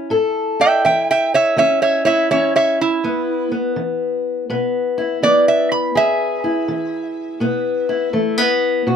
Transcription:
0.00 0.59 E4 medium
0.10 0.79 A2 medium
0.10 3.00 A4 medium
0.60 2.05 E4 medium
0.60 0.83 E5 medium
0.60 0.84 G5 medium
0.85 1.53 E3 medium
0.85 1.07 E5 medium
0.85 1.09 G5 medium
1.11 1.33 E5 medium
1.11 1.33 G5 medium
1.34 1.56 C#5 medium
1.34 1.58 E5 medium
1.56 2.25 E3 medium
1.56 2.30 C#4 medium
1.56 1.81 C#5 medium
1.56 1.81 E5 medium
1.82 2.04 C#5 medium
1.82 2.05 E5 medium
2.05 4.97 E4 medium
2.05 2.28 C#5 medium
2.05 2.30 E5 medium
2.31 2.99 E3 medium
2.31 3.01 C#4 medium
2.31 2.53 C#5 medium
2.31 2.54 E5 medium
2.56 2.78 C#5 medium
2.56 2.79 E5 medium
2.81 3.51 E4 medium
3.04 3.72 E2 medium
3.04 3.51 B3 medium
3.52 4.50 B3 medium
3.76 4.44 E3 medium
4.50 5.17 B2 medium
4.50 5.23 B3 medium
4.98 5.93 E4 medium
5.23 5.90 E3 medium
5.23 7.41 B3 medium
5.23 5.46 D5 medium
5.48 5.71 E5 medium
5.72 5.95 B5 medium
5.95 6.63 E2 medium
5.95 8.84 G#4 medium
5.95 8.11 E5 loud
6.44 7.88 E4 medium
6.68 7.36 E3 medium
7.40 8.09 B2 medium
7.40 8.13 B3 medium
7.89 8.84 E4 medium
8.13 8.82 E3 medium
8.13 8.38 A3 medium
8.38 8.87 B3 soft
8.87 8.96 B2 medium
8.87 8.96 F#4 medium

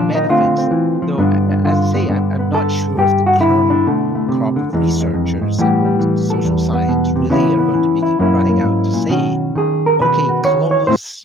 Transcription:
0.00 0.27 A#2 medium
0.00 0.13 D#3 medium
0.00 0.14 F3 medium
0.00 0.27 A#3 soft
0.00 0.15 D4 medium
0.14 0.29 D#3 medium
0.14 0.29 D#4 medium
0.29 0.71 D3 medium
0.29 1.16 A3 soft
0.29 0.57 C4 soft
0.29 1.64 F4 medium
0.58 1.16 C4 medium
0.71 1.00 E3 medium
1.02 1.17 F3 medium
1.18 2.07 G2 medium
1.18 1.63 D3 medium
1.18 1.93 B3 medium
1.18 1.48 D4 medium
1.49 2.09 D4 soft
1.65 2.08 D3 medium
1.65 2.08 F4 soft
1.94 2.08 B3 soft
2.09 2.96 G2 medium
2.09 2.51 D3 soft
2.09 2.39 B3 soft
2.09 3.69 D4 soft
2.39 3.88 B3 soft
2.52 3.39 D3 soft
2.52 2.98 A4 medium
2.97 3.84 G2 medium
2.97 3.26 G4 medium
3.26 3.40 F#4 medium
3.40 3.86 D3 medium
3.40 3.86 E4 medium
3.70 5.43 D4 medium
3.87 4.28 B2 medium
3.87 4.55 D3 soft
3.87 4.14 A3 soft
4.15 4.71 A3 soft
4.29 4.57 C3 medium
4.56 4.72 D3 medium
4.73 5.14 E2 medium
4.73 5.59 E3 soft
4.73 4.99 G#3 soft
5.00 5.56 G#3 soft
5.14 5.41 F2 medium
5.42 5.57 G#2 medium
5.59 6.44 A2 medium
5.59 5.99 E3 soft
5.59 5.84 G3 soft
5.59 6.72 B3 medium
5.59 6.30 G4 medium
5.85 7.31 G3 medium
5.99 7.28 E3 medium
6.30 7.30 A4 soft
6.44 7.31 E2 medium
6.73 7.30 B3 soft
6.89 7.15 B2 medium
7.16 7.29 C3 medium
7.30 7.74 C#3 medium
7.30 7.73 E3 medium
7.30 7.57 B3 medium
7.30 8.21 C#4 medium
7.30 8.01 E4 medium
7.59 8.17 B3 soft
7.74 8.17 E3 medium
8.03 8.19 E4 soft
8.19 8.64 F#2 medium
8.19 9.09 F#3 medium
8.19 8.48 A#3 medium
8.19 9.09 C#4 medium
8.19 9.12 E4 medium
8.49 9.09 A#3 soft
8.64 8.94 G#2 soft
8.94 9.09 A#2 soft
9.09 9.55 B2 medium
9.09 9.54 D#3 soft
9.09 10.85 C#4 soft
9.09 9.55 F#4 soft
9.55 10.43 D#3 medium
9.55 10.28 G#4 medium
9.86 9.95 A#4 medium
10.00 10.44 B2 medium
10.00 10.44 B4 medium
10.29 10.85 F#4 soft
10.44 10.85 D#3 medium
10.44 10.70 C#5 medium
10.71 10.87 C#5 medium
10.87 10.96 A2 medium
10.87 10.96 A3 soft
10.87 10.96 C4 soft
10.87 10.96 E4 soft
10.87 10.96 C5 medium

